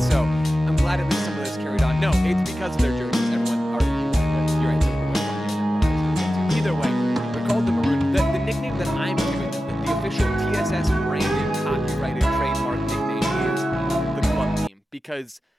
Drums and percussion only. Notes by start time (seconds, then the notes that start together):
0.10 kick, closed hi-hat, maracas
0.45 closed hi-hat
0.78 kick, closed hi-hat, maracas
1.11 snare, closed hi-hat
1.45 closed hi-hat, maracas
1.78 kick, closed hi-hat
2.12 kick, closed hi-hat, maracas
2.45 closed hi-hat
2.79 kick, closed hi-hat, maracas
3.13 snare, closed hi-hat
3.46 closed hi-hat, maracas
3.80 kick, closed hi-hat
4.13 kick, closed hi-hat, maracas
4.48 closed hi-hat
4.81 kick, closed hi-hat, maracas
5.15 snare, closed hi-hat
5.48 closed hi-hat
5.82 kick, closed hi-hat
6.16 snare, maracas
6.49 snare, maracas
6.83 high tom, maracas
7.16 mid tom, maracas
7.34 mid tom
7.49 mid tom, maracas
7.67 floor tom
7.84 floor tom
8.01 floor tom
8.17 kick, closed hi-hat, maracas
8.51 closed hi-hat
8.85 closed hi-hat
9.18 snare, closed hi-hat, maracas
9.35 maracas
9.52 closed hi-hat
9.86 closed hi-hat
10.19 kick, closed hi-hat, maracas
10.53 closed hi-hat
10.87 kick, closed hi-hat
11.20 snare, closed hi-hat, maracas
11.38 maracas
11.54 closed hi-hat
11.88 closed hi-hat
12.21 kick, closed hi-hat, maracas
12.55 closed hi-hat
12.88 closed hi-hat
13.22 snare, closed hi-hat, maracas
13.41 maracas
13.56 closed hi-hat
13.90 closed hi-hat
14.23 kick, closed hi-hat, maracas
14.41 maracas
14.56 closed hi-hat